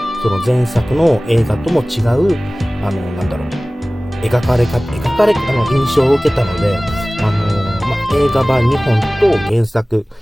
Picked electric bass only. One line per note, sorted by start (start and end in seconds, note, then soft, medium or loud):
0.76 1.01 G1 medium
1.37 1.62 D2 medium
1.98 2.48 G1 medium
2.60 2.85 G1 medium
3.21 3.46 D2 medium
3.82 4.32 F#1 medium
4.43 4.81 E1 medium
4.88 5.14 C#2 medium
5.35 5.83 E1 medium
5.81 6.18 E2 medium
6.27 6.64 A1 medium
6.73 6.98 G1 medium
7.19 7.56 A1 medium
7.65 8.02 A1 medium
8.11 8.48 G1 medium
8.56 8.81 E1 medium
9.02 9.48 G1 medium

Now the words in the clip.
その前作の映画とも違う、あの、なんだろう、描かれ方、描かれ、あの、印象を受けたので、あのま映画版2本と原作、